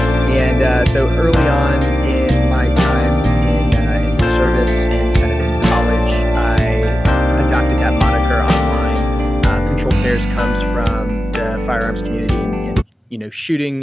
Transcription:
Already playing: fm bass A#1, clean electric guitar A#2 F3 A3 D4, tine electric piano A#2 C#4 D4 F4 A4 C5, string section A4 A5 D6
0.14 clean electric guitar F3
0.38 clean electric guitar A3, closed hi-hat
0.63 clean electric guitar D4
0.85 fm bass A#1, clean electric guitar A3, kick, closed hi-hat
1.10 clean electric guitar F3
1.33 fm bass C2, clean electric guitar C3, tine electric piano A#3 D4 D#4 G4 C5, string section G4 D5, kick, closed hi-hat
1.58 clean electric guitar D#3
1.81 clean electric guitar A#3, closed hi-hat
2.05 clean electric guitar D4
2.28 fm bass C2, clean electric guitar A#3, closed hi-hat
2.53 clean electric guitar D#3
2.76 clean electric guitar C3, tine electric piano D#3 A#3 D4 G4 D5, snare, closed hi-hat
3.01 clean electric guitar D#3
3.24 fm bass A#1, clean electric guitar A#3, closed hi-hat
3.48 clean electric guitar D4
3.72 fm bass A1, clean electric guitar A#3, kick, closed hi-hat
3.96 clean electric guitar D#3
4.19 fm bass A#1, tine electric piano A#2 C#4 F4 A4 C5, clean electric guitar A#2, string section A5, kick, closed hi-hat
4.26 tine electric piano D4
4.44 clean electric guitar F3
4.67 clean electric guitar A3, closed hi-hat
4.92 clean electric guitar D4
5.15 fm bass D2, clean electric guitar A3, kick, closed hi-hat
5.40 clean electric guitar F3
5.61 fm bass A#1, tine electric piano A#2 D4 F4 A4 C#5, clean electric guitar A#2, snare, closed hi-hat
5.72 tine electric piano D5
5.88 clean electric guitar F3
6.10 clean electric guitar A3, closed hi-hat
6.35 clean electric guitar D4
6.58 fm bass A#1, clean electric guitar A3, kick, closed hi-hat
6.83 clean electric guitar F3
7.05 fm bass C2, clean electric guitar C3, tine electric piano A#3 D4 D#4 G4 C5, string section D5 D6, kick, closed hi-hat
7.30 clean electric guitar D#3
7.53 clean electric guitar A#3, closed hi-hat
7.78 clean electric guitar D4
8.00 fm bass C2, clean electric guitar A#3, tine electric piano A#3 G4, kick, closed hi-hat
8.25 clean electric guitar D#3
8.48 clean electric guitar C3, tine electric piano D#3 A#3 D4 G4 A4, snare, closed hi-hat
8.72 clean electric guitar D#3
8.96 fm bass A#1, clean electric guitar A#3, closed hi-hat
9.20 clean electric guitar D4
9.43 fm bass F1, clean electric guitar A#3, tine electric piano D4 B4, kick, closed hi-hat
9.66 clean electric guitar D#3
9.90 fm bass G1, clean electric guitar G2 D4, tine electric piano F3 A3 B3, kick, crash
10.14 clean electric guitar B3
10.37 clean electric guitar F3, tine electric piano D4 B4, closed hi-hat
10.62 clean electric guitar D4
10.86 clean electric guitar B3, kick, closed hi-hat
11.09 clean electric guitar D4
11.33 clean electric guitar G2 D4, tine electric piano D4 A4, finger snap, closed hi-hat
11.57 clean electric guitar B3
11.81 clean electric guitar F3, closed hi-hat
12.05 clean electric guitar D4
12.29 tine electric piano F3 A3 B3 G4, clean electric guitar B3, kick, closed hi-hat
12.53 clean electric guitar D4
12.76 fm bass D2, clean electric guitar D3 F#4, tine electric piano F#3 A#3 C4 F#4 A4, kick, closed hi-hat

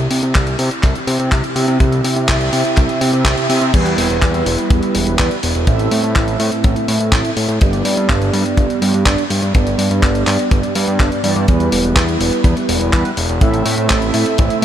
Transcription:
Already playing: analog polysynth C3 C4 E4 G4 E5
0.11 analog synth bass C3, open hi-hat
0.23 analog synth bass C3, closed hi-hat
0.35 analog synth bass C2, kick, clap, closed hi-hat
0.47 closed hi-hat
0.59 analog synth bass C3, open hi-hat
0.71 closed hi-hat
0.83 analog synth bass C2, kick, clap, closed hi-hat
0.95 closed hi-hat
1.07 analog synth bass C3, open hi-hat
1.20 analog synth bass C3, closed hi-hat
1.32 analog synth bass C2, kick, clap, closed hi-hat
1.44 closed hi-hat
1.56 analog synth bass C3, analog polysynth C3 C4 E4 G4 E5, open hi-hat
1.68 analog synth bass C3, closed hi-hat
1.80 analog synth bass C2, analog polysynth C3 C4 E4 G4 E5, kick, closed hi-hat
1.92 closed hi-hat
2.04 analog synth bass C3, open hi-hat
2.16 analog synth bass C3, closed hi-hat
2.29 analog synth bass C2, kick, clap, closed hi-hat
2.41 closed hi-hat
2.53 analog synth bass C3, open hi-hat
2.65 closed hi-hat
2.77 analog synth bass C2, kick, clap, closed hi-hat
2.89 closed hi-hat
3.01 analog synth bass C3, open hi-hat
3.13 analog synth bass C3, closed hi-hat
3.25 analog synth bass C2, kick, clap, closed hi-hat
3.38 closed hi-hat
3.49 analog synth bass C3, analog polysynth C4 E4 G4 E5, open hi-hat
3.61 analog synth bass C3, closed hi-hat
3.74 analog synth bass E2, analog polysynth G3 B3 E4 B4, kick, closed hi-hat, crash
3.86 closed hi-hat
3.98 analog synth bass E1, open hi-hat
4.10 analog synth bass E1, closed hi-hat
4.22 analog synth bass E2, kick, clap, closed hi-hat
4.34 closed hi-hat
4.46 analog synth bass E1, open hi-hat
4.58 closed hi-hat
4.70 analog synth bass E2, kick, closed hi-hat
4.83 closed hi-hat
4.95 analog synth bass E1, open hi-hat
5.07 analog synth bass E1, closed hi-hat
5.19 analog synth bass E2, analog polysynth G3 B3 E4 B4, kick, clap, closed hi-hat
5.31 closed hi-hat
5.43 analog synth bass E1, open hi-hat
5.55 analog synth bass E1, closed hi-hat
5.67 analog synth bass A1, analog polysynth A2 C4 E4 A4 E5, kick, closed hi-hat
5.79 closed hi-hat
5.91 analog synth bass A2, open hi-hat
6.04 analog synth bass A2, closed hi-hat
6.16 analog synth bass A1, kick, clap, closed hi-hat
6.28 closed hi-hat
6.40 analog synth bass A2, open hi-hat
6.52 closed hi-hat
6.64 analog synth bass A1, kick, closed hi-hat
6.76 closed hi-hat
6.88 analog synth bass A2, open hi-hat
7.00 analog synth bass A2, closed hi-hat
7.12 analog synth bass A1, analog polysynth A2 C4 E4 A4 E5, kick, clap, closed hi-hat
7.25 closed hi-hat
7.37 analog synth bass A2, open hi-hat
7.49 analog synth bass A2, closed hi-hat
7.61 analog synth bass G1, analog polysynth G2 B3 D4 G4 D5, kick, closed hi-hat
7.73 closed hi-hat
7.85 analog synth bass G2, open hi-hat
7.97 analog synth bass G2, closed hi-hat
8.09 analog synth bass G1, kick, clap, closed hi-hat
8.22 closed hi-hat
8.33 analog synth bass G2, open hi-hat
8.46 closed hi-hat
8.57 analog synth bass G1, kick, closed hi-hat
8.70 closed hi-hat
8.82 analog synth bass G2, open hi-hat
8.94 analog synth bass G2, closed hi-hat
9.06 analog synth bass G1, analog polysynth G2 B3 D4 G4 D5, kick, clap, closed hi-hat
9.18 closed hi-hat
9.30 analog synth bass G2, open hi-hat
9.42 analog synth bass G2, closed hi-hat
9.54 analog synth bass G1, analog polysynth G2 B3 D4 G4 D5, kick, closed hi-hat
9.67 closed hi-hat
9.78 analog synth bass G2, open hi-hat
9.91 analog synth bass G2, closed hi-hat
10.03 analog synth bass G1, kick, clap, closed hi-hat
10.15 closed hi-hat
10.27 analog synth bass G2, clap, open hi-hat
10.39 closed hi-hat
10.51 analog synth bass G1, kick, closed hi-hat
10.63 closed hi-hat
10.75 analog polysynth G2 B3 D4 G4 D5, analog synth bass G2, open hi-hat
10.88 analog synth bass G2, closed hi-hat
11.00 analog synth bass G1, kick, clap, closed hi-hat
11.12 closed hi-hat
11.24 analog synth bass G2, analog polysynth E3 B3 D4 G4 D5, open hi-hat
11.36 analog synth bass G2, closed hi-hat
11.48 analog synth bass E2, analog polysynth G3 B3 E4 B4, kick, closed hi-hat
11.60 closed hi-hat
11.72 analog synth bass E1, open hi-hat
11.84 analog synth bass E1, closed hi-hat
11.96 analog synth bass E2, kick, clap, closed hi-hat
12.08 closed hi-hat
12.21 analog synth bass E1, open hi-hat
12.33 closed hi-hat
12.44 analog synth bass E2, kick, closed hi-hat
12.57 closed hi-hat
12.69 analog synth bass E1, open hi-hat
12.81 analog synth bass E1, closed hi-hat
12.93 analog synth bass E2, analog polysynth G3 B3 E4 B4, kick, clap, closed hi-hat
13.05 closed hi-hat
13.17 analog synth bass E1, open hi-hat
13.29 analog synth bass E1, closed hi-hat
13.41 analog synth bass A1, analog polysynth A2 C4 E4 A4 E5, kick, closed hi-hat
13.54 closed hi-hat
13.65 analog synth bass A2, open hi-hat
13.78 analog synth bass A2, closed hi-hat
13.90 analog synth bass A1, kick, clap, closed hi-hat
14.02 closed hi-hat
14.14 analog synth bass A2, open hi-hat
14.26 closed hi-hat
14.38 analog synth bass A1, kick, closed hi-hat
14.50 closed hi-hat

